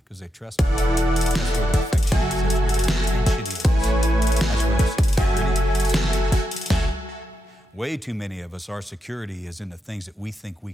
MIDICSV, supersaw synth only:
0, 0, Header, 1, 2, 480
1, 0, Start_track
1, 0, Key_signature, 3, "minor"
1, 0, Tempo, 382166
1, 740, Time_signature, 4, 2, 24, 8
1, 10959, End_track
2, 0, Start_track
2, 0, Title_t, "Supersaw synth"
2, 0, Program_c, 0, 81
2, 739, Note_on_c, 0, 69, 87
2, 740, Note_on_c, 0, 52, 92
2, 740, Note_on_c, 0, 74, 88
2, 740, Note_on_c, 0, 78, 108
2, 741, Note_on_c, 0, 64, 87
2, 2152, Note_off_c, 0, 52, 0
2, 2152, Note_off_c, 0, 69, 0
2, 2152, Note_off_c, 0, 74, 0
2, 2152, Note_off_c, 0, 78, 0
2, 2153, Note_off_c, 0, 64, 0
2, 2180, Note_on_c, 0, 52, 75
2, 2180, Note_on_c, 0, 64, 70
2, 2180, Note_on_c, 0, 74, 69
2, 2180, Note_on_c, 0, 78, 82
2, 2181, Note_on_c, 0, 69, 69
2, 2283, Note_off_c, 0, 52, 0
2, 2283, Note_off_c, 0, 64, 0
2, 2283, Note_off_c, 0, 69, 0
2, 2283, Note_off_c, 0, 74, 0
2, 2283, Note_off_c, 0, 78, 0
2, 2661, Note_on_c, 0, 54, 101
2, 2661, Note_on_c, 0, 76, 92
2, 2662, Note_on_c, 0, 66, 90
2, 2662, Note_on_c, 0, 69, 87
2, 2662, Note_on_c, 0, 80, 105
2, 4073, Note_off_c, 0, 54, 0
2, 4073, Note_off_c, 0, 66, 0
2, 4073, Note_off_c, 0, 69, 0
2, 4073, Note_off_c, 0, 76, 0
2, 4073, Note_off_c, 0, 80, 0
2, 4100, Note_on_c, 0, 76, 69
2, 4101, Note_on_c, 0, 54, 75
2, 4101, Note_on_c, 0, 66, 68
2, 4101, Note_on_c, 0, 69, 69
2, 4101, Note_on_c, 0, 80, 84
2, 4203, Note_off_c, 0, 54, 0
2, 4203, Note_off_c, 0, 66, 0
2, 4203, Note_off_c, 0, 69, 0
2, 4203, Note_off_c, 0, 76, 0
2, 4203, Note_off_c, 0, 80, 0
2, 4580, Note_on_c, 0, 80, 108
2, 4581, Note_on_c, 0, 57, 96
2, 4581, Note_on_c, 0, 64, 89
2, 4581, Note_on_c, 0, 71, 88
2, 4581, Note_on_c, 0, 73, 93
2, 5992, Note_off_c, 0, 64, 0
2, 5992, Note_off_c, 0, 73, 0
2, 5992, Note_off_c, 0, 80, 0
2, 5993, Note_off_c, 0, 57, 0
2, 5993, Note_off_c, 0, 71, 0
2, 6021, Note_on_c, 0, 57, 77
2, 6021, Note_on_c, 0, 64, 68
2, 6021, Note_on_c, 0, 71, 72
2, 6022, Note_on_c, 0, 73, 69
2, 6022, Note_on_c, 0, 80, 83
2, 6123, Note_off_c, 0, 57, 0
2, 6123, Note_off_c, 0, 64, 0
2, 6123, Note_off_c, 0, 71, 0
2, 6123, Note_off_c, 0, 73, 0
2, 6123, Note_off_c, 0, 80, 0
2, 6500, Note_on_c, 0, 69, 86
2, 6500, Note_on_c, 0, 76, 90
2, 6501, Note_on_c, 0, 54, 98
2, 6501, Note_on_c, 0, 66, 90
2, 6501, Note_on_c, 0, 80, 106
2, 7912, Note_off_c, 0, 69, 0
2, 7913, Note_off_c, 0, 54, 0
2, 7913, Note_off_c, 0, 66, 0
2, 7913, Note_off_c, 0, 76, 0
2, 7913, Note_off_c, 0, 80, 0
2, 7940, Note_on_c, 0, 54, 76
2, 7940, Note_on_c, 0, 66, 71
2, 7940, Note_on_c, 0, 80, 82
2, 7941, Note_on_c, 0, 69, 70
2, 7941, Note_on_c, 0, 76, 68
2, 8043, Note_off_c, 0, 54, 0
2, 8043, Note_off_c, 0, 66, 0
2, 8043, Note_off_c, 0, 69, 0
2, 8043, Note_off_c, 0, 76, 0
2, 8043, Note_off_c, 0, 80, 0
2, 8420, Note_on_c, 0, 66, 77
2, 8420, Note_on_c, 0, 69, 75
2, 8420, Note_on_c, 0, 80, 96
2, 8421, Note_on_c, 0, 54, 87
2, 8421, Note_on_c, 0, 76, 78
2, 8600, Note_off_c, 0, 54, 0
2, 8600, Note_off_c, 0, 66, 0
2, 8600, Note_off_c, 0, 69, 0
2, 8600, Note_off_c, 0, 76, 0
2, 8600, Note_off_c, 0, 80, 0
2, 10959, End_track
0, 0, End_of_file